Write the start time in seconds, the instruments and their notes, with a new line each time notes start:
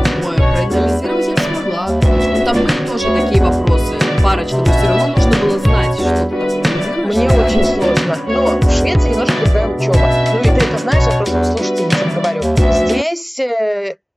Already playing: upright piano B3 C#4 D4 F#4, analog synth pad F#4 B4 B5
0.04 snare, shaker
0.22 shaker
0.38 bass clarinet B2, violin section C#5, kick
0.56 shaker
0.69 bass clarinet E2, analog synth pad G3 E5, upright piano G3 B3 D4 F#4, shaker
0.88 shaker
1.04 upright piano G3 B3 D4 F#4, violin section B4
1.22 shaker
1.36 violin section D5, snare, shaker
1.55 shaker
1.87 bass clarinet D#2, shaker
2.00 bass clarinet D2, upright piano B3 C#4 D4 F#4, analog synth pad F#4 C#5 B5, violin section E5, kick, shaker
2.20 shaker
2.34 upright piano B3 C#4 D4 F#4, shaker
2.53 bass clarinet C#2, violin section D5, snare, shaker
2.68 snare, shaker
2.86 shaker
3.01 bass clarinet D2, violin section C#5
3.18 upright piano B3 C#4 D4 F#4, shaker
3.32 bass clarinet E2, upright piano G#3 B3 D4 F#4, analog synth pad G#4 E5, kick, shaker
3.52 shaker
3.67 upright piano G#3 B3 D4 F#4, violin section B4, kick
3.85 shaker
4.00 upright piano G#3 B3 D4 F#4, violin section D5, snare, shaker
4.18 kick, shaker
4.33 upright piano G#3 B3 D4 F#4
4.51 bass clarinet C3, shaker
4.65 bass clarinet B2, upright piano B3 C#4 D4 F#4, analog synth pad F#4 C#5, violin section E5, kick, shaker
4.84 shaker
4.99 shaker
5.15 bass clarinet A2, upright piano B3 C#4 D4 F#4, violin section D5, kick, shaker
5.32 snare, shaker
5.50 shaker
5.64 bass clarinet B2, violin section C#5, kick
5.83 shaker
5.96 bass clarinet E2, analog synth pad G3 E5, upright piano G3 B3 D4 F#4, shaker
6.16 shaker
6.31 upright piano G3 B3 D4 F#4, violin section B4
6.49 shaker
6.64 violin section D5, snare, shaker
6.82 shaker
7.15 bass clarinet D#2, shaker
7.29 bass clarinet D2, upright piano B3 C#4 D4 F#4, analog synth pad F#4 C#5 B5, violin section E5, kick, shaker
7.48 shaker
7.62 upright piano B3 C#4 D4 F#4, shaker
7.81 bass clarinet C#2, violin section D5, snare, shaker
7.96 snare, shaker
8.14 shaker
8.28 bass clarinet D2, violin section C#5
8.45 upright piano B3 C#4 D4 F#4, shaker
8.61 bass clarinet E2, upright piano G#3 B3 D4 F#4, analog synth pad G#4 E5, kick, shaker
8.80 shaker
8.95 upright piano G#3 B3 D4 F#4, violin section B4, kick
9.13 shaker
9.27 upright piano G#3 B3 D4 F#4, violin section D5, snare, shaker
9.46 kick, shaker
9.61 upright piano G#3 B3 D4 F#4
9.79 bass clarinet C3, shaker
9.92 bass clarinet B2, upright piano B3 C#4 D4 F#4, analog synth pad F#4 B4 B5, violin section E5, kick, closed hi-hat, shaker
10.12 shaker
10.26 closed hi-hat, shaker
10.42 bass clarinet A2, upright piano B3 C#4 D4 F#4, violin section D5, kick, closed hi-hat, shaker
10.59 snare, closed hi-hat, shaker
10.77 closed hi-hat, shaker
10.92 bass clarinet B2, violin section C#5, kick, closed hi-hat
11.11 closed hi-hat, shaker
11.24 bass clarinet E2, analog synth pad G3 E5, upright piano G3 B3 D4 F#4, closed hi-hat, shaker
11.43 shaker
11.57 upright piano G3 B3 D4 F#4, violin section B4, closed hi-hat
11.77 closed hi-hat, shaker
11.90 violin section D5, snare, closed hi-hat, shaker
12.09 shaker
12.24 closed hi-hat
12.42 bass clarinet D#2, closed hi-hat, shaker
12.56 bass clarinet D2, upright piano B3 C#4 D4 F#4, analog synth pad F#4 C#5 B5, violin section E5, kick, closed hi-hat, shaker
12.75 shaker
12.89 upright piano B3 C#4 D4 F#4, closed hi-hat, shaker